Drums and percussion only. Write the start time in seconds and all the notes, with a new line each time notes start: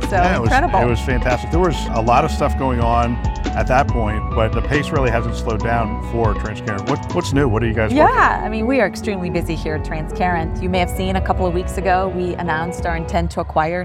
0.03 cross-stick, snare, clap, closed hi-hat
0.10 closed hi-hat
0.14 kick, closed hi-hat
0.24 snare, closed hi-hat
0.36 closed hi-hat
0.46 kick, closed hi-hat
1.10 kick
1.22 cross-stick
1.31 snare, clap, closed hi-hat
1.53 kick, closed hi-hat
1.64 closed hi-hat
1.86 cross-stick
1.96 closed hi-hat
2.07 closed hi-hat
2.17 closed hi-hat
2.82 kick
2.93 cross-stick
3.03 closed hi-hat
3.24 kick, closed hi-hat
3.36 closed hi-hat
3.45 cross-stick, snare, clap, closed hi-hat
3.53 closed hi-hat
3.57 kick, closed hi-hat
3.67 closed hi-hat
3.78 closed hi-hat
3.89 kick, closed hi-hat
4.53 kick
4.64 cross-stick
4.74 snare, clap, closed hi-hat
4.96 kick, closed hi-hat
5.07 closed hi-hat
5.29 cross-stick
5.38 closed hi-hat
5.50 closed hi-hat
5.60 closed hi-hat
6.24 kick
6.36 cross-stick
6.45 closed hi-hat
6.67 closed hi-hat
6.78 closed hi-hat
6.88 cross-stick, snare, clap, closed hi-hat
6.96 closed hi-hat
7.03 closed hi-hat
7.10 snare, closed hi-hat
7.21 closed hi-hat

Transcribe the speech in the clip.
So yeah, incredible. It was, it was fantastic. There was a lot of stuff going on at that point, but the pace really hasn't slowed down mm-hmm. for Transcarent. What, what's new? What are you guys Yeah, I mean, we are extremely busy here at Transcarent. You may have seen a couple of weeks ago, we announced our intent to acquire